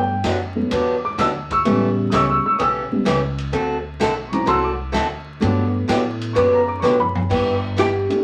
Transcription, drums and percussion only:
0.24 kick, snare, hi-hat pedal, ride
0.71 kick, ride
1.18 kick, snare, hi-hat pedal, ride
1.51 kick, ride
1.65 kick, ride
2.12 kick, snare, hi-hat pedal, ride
2.59 kick, ride
3.06 kick, snare, hi-hat pedal, ride
3.38 ride
3.53 kick, ride
4.01 kick, snare, hi-hat pedal, ride
4.33 ride
4.47 kick, ride
4.94 kick, snare, hi-hat pedal, ride
5.42 kick, ride
5.89 kick, snare, hi-hat pedal, ride
6.21 ride
6.36 kick, ride
6.84 snare, hi-hat pedal
6.99 floor tom
7.15 floor tom
7.31 kick, crash
7.78 kick, snare, hi-hat pedal, ride
8.10 ride

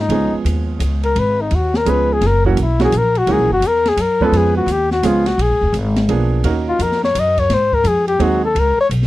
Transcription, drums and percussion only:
0.10 ride
0.46 hi-hat pedal, ride
0.80 hi-hat pedal, ride
1.03 ride
1.16 ride
1.51 ride
1.74 snare
1.86 hi-hat pedal, ride
2.21 snare, ride
2.45 kick
2.57 hi-hat pedal, ride
2.80 snare, ride
2.92 hi-hat pedal, ride
3.15 ride
3.27 ride
3.62 hi-hat pedal, ride
3.86 snare, ride
3.97 hi-hat pedal, ride
4.21 kick
4.33 ride
4.68 hi-hat pedal, ride
4.91 snare
5.03 hi-hat pedal, ride
5.26 snare, ride
5.39 ride
5.61 kick
5.74 hi-hat pedal, ride
5.96 snare, ride
6.09 ride
6.44 ride
6.79 hi-hat pedal, ride
6.92 snare
7.04 snare
7.15 hi-hat pedal, ride
7.38 kick, ride
7.50 snare, ride
7.73 kick
7.85 hi-hat pedal, ride
8.08 ride
8.20 ride
8.56 ride
8.91 hi-hat pedal, ride
9.02 snare

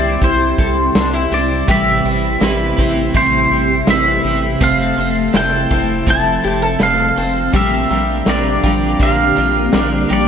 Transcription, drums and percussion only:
0.22 kick, closed hi-hat
0.58 kick, closed hi-hat
0.95 snare, closed hi-hat
1.32 closed hi-hat
1.68 kick, closed hi-hat
2.05 closed hi-hat
2.41 snare, closed hi-hat
2.78 kick, closed hi-hat
3.14 kick, closed hi-hat
3.51 closed hi-hat
3.87 snare, closed hi-hat
4.24 closed hi-hat
4.60 kick, closed hi-hat
4.97 closed hi-hat
5.34 snare, closed hi-hat
5.71 kick, closed hi-hat
6.07 kick, closed hi-hat
6.43 closed hi-hat
6.80 snare, closed hi-hat
7.16 closed hi-hat
7.53 kick, closed hi-hat
7.90 closed hi-hat
8.26 snare, closed hi-hat
8.63 kick, closed hi-hat
9.00 kick, closed hi-hat
9.36 closed hi-hat
9.73 snare, closed hi-hat
10.09 closed hi-hat

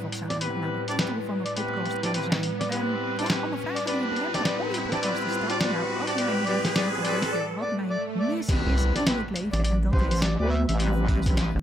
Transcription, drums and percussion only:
0.12 closed hi-hat
0.30 snare, closed hi-hat
0.41 closed hi-hat
0.88 closed hi-hat
0.99 snare, closed hi-hat
1.46 closed hi-hat
1.57 closed hi-hat
1.85 closed hi-hat
2.03 snare, closed hi-hat
2.14 closed hi-hat
2.32 snare
2.43 closed hi-hat
2.61 snare, closed hi-hat
2.72 closed hi-hat
3.19 closed hi-hat
3.26 snare, closed hi-hat
3.30 closed hi-hat
3.36 closed hi-hat
3.76 closed hi-hat
3.87 closed hi-hat
4.16 closed hi-hat
4.34 snare, closed hi-hat
4.45 snare, closed hi-hat
4.74 closed hi-hat
4.92 snare, closed hi-hat
5.03 closed hi-hat
5.50 closed hi-hat
5.61 snare, closed hi-hat
6.07 closed hi-hat
6.18 closed hi-hat
6.47 closed hi-hat
6.65 snare, closed hi-hat
6.76 snare, closed hi-hat
7.05 closed hi-hat
7.22 snare, closed hi-hat
8.49 kick, closed hi-hat, crash
8.78 closed hi-hat
8.96 snare, closed hi-hat
9.07 snare, closed hi-hat
9.36 closed hi-hat
9.53 snare, closed hi-hat
9.64 closed hi-hat
9.93 kick
10.11 closed hi-hat
10.22 snare, closed hi-hat
10.69 closed hi-hat
10.80 closed hi-hat
11.08 kick, closed hi-hat
11.26 kick, snare, closed hi-hat
11.37 snare, closed hi-hat

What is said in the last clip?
wat zou dan nou de titel van mijn podcast kunnen zijn? Um, ja, allemaal vragen die je belemmeren om je podcast te starten. Nou, als je mij een beetje kent, dan weet je wat mijn is in dit leven. En dat is om ervoor te zorgen